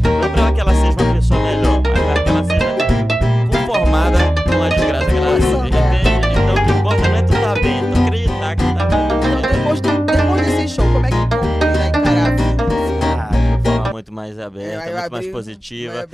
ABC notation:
X:1
M:4/4
L:1/8
Q:"Swing" 1/4=190
K:Cm
V:1 name="Koto"
B G2 z4 z | z3 B c d2 e | c =e2 e3 f _e- | e z d d c e d c- |
c2 z4 =e d | B A G B c2 B =B- | =B6 z G, | A, B, C C2 z D E |
D C2 z4 B,- | B, E2 D D C2 B,- | B,2 z4 z G, |]
V:2 name="Steel-string acoustic guitar"
[E,B,_DGB] [DGB] [E,B,DGB] z [E,B,DGB] z [E,B,DGB] z | [E,G,CEA] [CEA] [E,G,CEA] z [E,G,CEA] z [E,G,CEA] z | [C,G,B,=EG] [B,EG] [C,G,B,EG] z [C,G,B,EG] z [C,G,B,EG] z | [F,CEA] [CEA] [F,CEA] z [F,CEA] z [F,CEA] z |
[D,=A,C^F=A] [CFA] [D,A,CFA] z [D,A,CFA] z [D,A,CFA] z | [D,F,B,DG] [B,DG] [D,F,B,DG] z [D,F,B,DG] z [D,F,B,DG] z | [D,F,=B,DG] [B,DG] [D,F,B,DG] z [D,F,B,DG] z [D,F,B,DG] z | [C,G,B,EG] [B,EG] [C,G,B,EG] z [C,G,B,EG] z [C,G,B,EG] z |
[F,CEA] [CEA] [F,CEA] z [F,A,DFB] z [F,A,DFB] z | [E,G,B,DG] [B,DG] [E,G,B,DG] z [E,G,B,DG] z [E,G,B,DG] z | [E,B,_DGB] [DGB] [E,B,DGB] z [E,B,DGB] z [E,B,DGB] z |]
V:3 name="Upright bass" clef=bass
E,,2 _D,,2 C,,2 B,,,2 | A,,,2 C,,2 E,,2 F,,2 | C,2 =A,,2 B,,2 C,2 | C,,2 E,,2 F,,2 E,,2 |
D,,2 C,,2 =B,,,2 =A,,,2 | G,,,2 G,,2 F,,2 A,,2 | G,,2 F,,2 G,,2 F,,2 | C,,4 G,,4 |
F,,4 B,,,4 | E,,4 B,,,4 | E,,4 B,,,4 |]